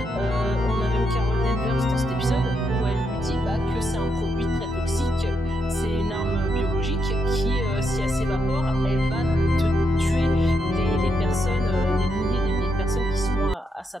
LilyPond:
<<
  \new Staff \with { instrumentName = "Pipe organ" } { \time 3/4 \key e \minor \tempo 4 = 120 e''16 g'16 cis'''16 g''16 g'16 cis'''16 g''16 g'16 cis'''16 g''16 g'16 cis'''16 | e''16 g'16 bes''16 g''16 e''16 g'16 b''16 g''16 dis''16 a'16 b''16 a''16 | e''16 g'16 b''16 g''16 g'16 b''16 g''16 g'16 b''16 g''16 g'16 b''16 | b''16 e''16 g'16 b''16 e''16 g'16 b,16 b''16 e''16 g'16 b,16 b''16 |
b''16 e''16 g'16 b''16 e''16 g'16 g16 b''16 e''16 g'16 g16 b''16 | c'''16 e''16 g'16 c'''16 e''16 g'16 g16 c'''16 e''16 g'16 g16 c'''16 | c'''16 e''16 g'16 c'''16 e''16 g'16 e16 c'''16 e''16 g'16 e16 c'''16 | \key g \major c'''16 d''16 a'16 c'''16 d''16 a'16 fis16 c'''16 d''16 a'16 fis16 c'''16 |
b''16 d''16 g'16 b''16 d''16 g'16 d16 b''16 d''16 g'16 d16 b''16 | }
  \new Staff \with { instrumentName = "Pipe organ" } { \time 3/4 \key e \minor << { \tuplet 3/2 { ais,8 ais8 g8 ais8 g8 ais8 r4 ais8 } | \tuplet 3/2 { c8 bes8 r8 b,8 b8 r8 b,8 b8 r8 } | \tuplet 3/2 { e,8 b8 a8 b8 a8 b8 r4 b8 } | e,8. b16 r4 r16 b16 r8 |
g,8. b16 r4 r16 b16 r8 | c,8. c'16 r4 r16 c'16 r8 | e,8. c'16 r4 r16 c'16 r8 | \key g \major fis,8 d'16 c'16 r4 r16 c'16 d'16 r16 |
g,8 d'16 b16 r4 r16 b16 d'16 r16 | } \\ { ais,,2. | c,4 b,,4 b,,4 | e,,2. | e,,2. |
g,,2. | c,,2. | e,,2. | fis,,2. |
g,,2. | } >> }
>>